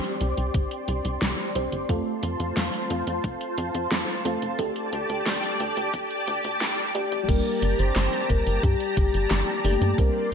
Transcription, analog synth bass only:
0, 0, Header, 1, 2, 480
1, 0, Start_track
1, 0, Key_signature, -2, "minor"
1, 0, Tempo, 674157
1, 1347, Time_signature, 4, 2, 24, 8
1, 7363, End_track
2, 0, Start_track
2, 0, Title_t, "Analog synth bass"
2, 0, Program_c, 0, 38
2, 147, Note_on_c, 0, 36, 96
2, 240, Note_off_c, 0, 36, 0
2, 267, Note_on_c, 0, 36, 79
2, 359, Note_off_c, 0, 36, 0
2, 387, Note_on_c, 0, 31, 99
2, 480, Note_off_c, 0, 31, 0
2, 626, Note_on_c, 0, 36, 95
2, 719, Note_off_c, 0, 36, 0
2, 746, Note_on_c, 0, 36, 79
2, 839, Note_off_c, 0, 36, 0
2, 866, Note_on_c, 0, 36, 98
2, 959, Note_off_c, 0, 36, 0
2, 1106, Note_on_c, 0, 36, 93
2, 1199, Note_off_c, 0, 36, 0
2, 1226, Note_on_c, 0, 31, 78
2, 1319, Note_off_c, 0, 31, 0
2, 1347, Note_on_c, 0, 41, 103
2, 1440, Note_off_c, 0, 41, 0
2, 1587, Note_on_c, 0, 41, 92
2, 1679, Note_off_c, 0, 41, 0
2, 1707, Note_on_c, 0, 41, 80
2, 1799, Note_off_c, 0, 41, 0
2, 1827, Note_on_c, 0, 41, 100
2, 1919, Note_off_c, 0, 41, 0
2, 2067, Note_on_c, 0, 41, 98
2, 2159, Note_off_c, 0, 41, 0
2, 2186, Note_on_c, 0, 41, 79
2, 2279, Note_off_c, 0, 41, 0
2, 2307, Note_on_c, 0, 29, 100
2, 2400, Note_off_c, 0, 29, 0
2, 2547, Note_on_c, 0, 41, 97
2, 2640, Note_off_c, 0, 41, 0
2, 2667, Note_on_c, 0, 41, 79
2, 2759, Note_off_c, 0, 41, 0
2, 2787, Note_on_c, 0, 41, 103
2, 2880, Note_off_c, 0, 41, 0
2, 3027, Note_on_c, 0, 41, 93
2, 3119, Note_off_c, 0, 41, 0
2, 3147, Note_on_c, 0, 29, 78
2, 3240, Note_off_c, 0, 29, 0
2, 3267, Note_on_c, 0, 38, 104
2, 3360, Note_off_c, 0, 38, 0
2, 3507, Note_on_c, 0, 38, 95
2, 3599, Note_off_c, 0, 38, 0
2, 3627, Note_on_c, 0, 38, 83
2, 3719, Note_off_c, 0, 38, 0
2, 3746, Note_on_c, 0, 38, 97
2, 3839, Note_off_c, 0, 38, 0
2, 3987, Note_on_c, 0, 38, 98
2, 4080, Note_off_c, 0, 38, 0
2, 4107, Note_on_c, 0, 38, 79
2, 4200, Note_off_c, 0, 38, 0
2, 4227, Note_on_c, 0, 26, 99
2, 4320, Note_off_c, 0, 26, 0
2, 4467, Note_on_c, 0, 38, 95
2, 4560, Note_off_c, 0, 38, 0
2, 4587, Note_on_c, 0, 38, 79
2, 4680, Note_off_c, 0, 38, 0
2, 4708, Note_on_c, 0, 33, 100
2, 4800, Note_off_c, 0, 33, 0
2, 4947, Note_on_c, 0, 38, 94
2, 5039, Note_off_c, 0, 38, 0
2, 5067, Note_on_c, 0, 33, 79
2, 5159, Note_off_c, 0, 33, 0
2, 5188, Note_on_c, 0, 31, 102
2, 5280, Note_off_c, 0, 31, 0
2, 5427, Note_on_c, 0, 31, 93
2, 5520, Note_off_c, 0, 31, 0
2, 5547, Note_on_c, 0, 31, 81
2, 5640, Note_off_c, 0, 31, 0
2, 5667, Note_on_c, 0, 31, 100
2, 5760, Note_off_c, 0, 31, 0
2, 5908, Note_on_c, 0, 31, 99
2, 6000, Note_off_c, 0, 31, 0
2, 6028, Note_on_c, 0, 31, 81
2, 6120, Note_off_c, 0, 31, 0
2, 6147, Note_on_c, 0, 43, 98
2, 6240, Note_off_c, 0, 43, 0
2, 6388, Note_on_c, 0, 31, 97
2, 6480, Note_off_c, 0, 31, 0
2, 6508, Note_on_c, 0, 31, 81
2, 6600, Note_off_c, 0, 31, 0
2, 6628, Note_on_c, 0, 31, 99
2, 6720, Note_off_c, 0, 31, 0
2, 6868, Note_on_c, 0, 31, 95
2, 6960, Note_off_c, 0, 31, 0
2, 6988, Note_on_c, 0, 43, 79
2, 7080, Note_off_c, 0, 43, 0
2, 7108, Note_on_c, 0, 36, 102
2, 7200, Note_off_c, 0, 36, 0
2, 7363, End_track
0, 0, End_of_file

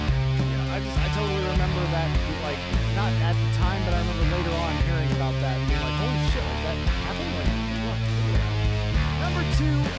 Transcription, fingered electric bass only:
0, 0, Header, 1, 2, 480
1, 0, Start_track
1, 0, Tempo, 590551
1, 1265, Time_signature, 4, 2, 24, 8
1, 8107, End_track
2, 0, Start_track
2, 0, Title_t, "Fingered electric bass"
2, 0, Program_c, 0, 33
2, 65, Note_on_c, 0, 36, 100
2, 752, Note_off_c, 0, 36, 0
2, 784, Note_on_c, 0, 38, 98
2, 1232, Note_off_c, 0, 38, 0
2, 1265, Note_on_c, 0, 26, 96
2, 1712, Note_off_c, 0, 26, 0
2, 1748, Note_on_c, 0, 29, 89
2, 2193, Note_off_c, 0, 29, 0
2, 2226, Note_on_c, 0, 33, 108
2, 2912, Note_off_c, 0, 33, 0
2, 2947, Note_on_c, 0, 32, 108
2, 3392, Note_off_c, 0, 32, 0
2, 3424, Note_on_c, 0, 26, 101
2, 3871, Note_off_c, 0, 26, 0
2, 3904, Note_on_c, 0, 36, 99
2, 4591, Note_off_c, 0, 36, 0
2, 4616, Note_on_c, 0, 38, 94
2, 5066, Note_off_c, 0, 38, 0
2, 5107, Note_on_c, 0, 26, 103
2, 5552, Note_off_c, 0, 26, 0
2, 5583, Note_on_c, 0, 29, 93
2, 6030, Note_off_c, 0, 29, 0
2, 6066, Note_on_c, 0, 33, 97
2, 6752, Note_off_c, 0, 33, 0
2, 6787, Note_on_c, 0, 32, 109
2, 7233, Note_off_c, 0, 32, 0
2, 7269, Note_on_c, 0, 26, 111
2, 7714, Note_off_c, 0, 26, 0
2, 7753, Note_on_c, 0, 36, 96
2, 7973, Note_off_c, 0, 36, 0
2, 7988, Note_on_c, 0, 29, 95
2, 8107, Note_off_c, 0, 29, 0
2, 8107, End_track
0, 0, End_of_file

